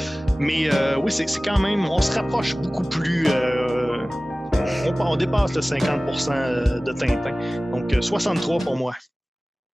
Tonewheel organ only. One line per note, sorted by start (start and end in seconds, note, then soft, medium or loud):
0.00 4.49 D#3 soft
0.00 4.50 A#3 soft
0.00 4.49 C4 soft
0.00 4.49 G4 medium
4.53 7.06 C3 medium
4.53 8.78 F3 soft
4.53 7.06 C4 soft
4.53 7.06 D#4 medium
4.53 7.06 A4 medium
7.07 8.78 A#3 medium
7.07 8.34 D4 medium
7.07 8.34 A#4 medium
8.35 8.78 D4 soft
8.35 8.78 F4 medium
8.35 8.78 A#4 medium